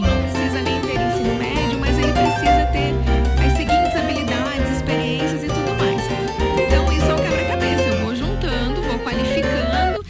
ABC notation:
X:1
M:3/4
L:1/8
Q:"Swing" 1/4=198
K:F
V:1 name="Soprano saxophone"
z6 | [K:Bb] z6 | z6 | z6 |
z6 | z6 | z6 | z6 |
z6 | [K:F] z2 B _A =A B | c _d =d e ^f e |]
V:2 name="Steel-string acoustic guitar"
c B A G A G | [K:Bb] F _G =G A B A | =B d (3f a g f z | z3 _g =g =e |
f =e _e d e d | c2 z4 | d c B A G A | B c _d =d e _d |
c F A c d z | [K:F] z6 | z6 |]
V:3 name="Steel-string acoustic guitar"
[F,CEA] z [F,CEA] z [F,CEA] z | [K:Bb] [D,F,B,DA] z [D,F,B,DA] z [D,F,B,DA] z | [=B,,F,=B,DG=B] z [B,,F,B,DGB] z [B,,F,B,DGB] z | [C,G,B,=EG] z [C,G,B,EG] z [C,G,B,EG] z |
[F,CEA] z [F,CEA] z [F,CEA] z | [E,_G,CEB] z [E,G,CEB] z [E,G,CEB] z | [D,F,B,DG] z [D,F,B,DG] z [D,F,B,DG] z | [E,G,CGB] z [E,G,CGB] z [E,G,CGB] z |
[F,A,CFA] z [F,A,CFA] z [F,A,CFA] z | [K:F] [F,CDA] z [F,CDA] z [F,CDA] z | [D,A,C^FA] z [D,A,CFA] z [D,A,CFA] z |]
V:4 name="Upright bass" clef=bass
F,,6 | [K:Bb] B,,,2 A,,,2 B,,,2 | =B,,,2 A,,,2 B,,,2 | C,,6 |
F,,6 | E,,6 | B,,,6 | E,,2 D,,2 E,,2 |
F,,6 | [K:F] F,,,6 | D,,6 |]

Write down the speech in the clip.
ou não precisa nem ter ensino médio, mas ele precisa ter as seguintes habilidades, experiências e tudo mais". Então isso é um quebra-cabeça. Eu vou juntando, vou qualificando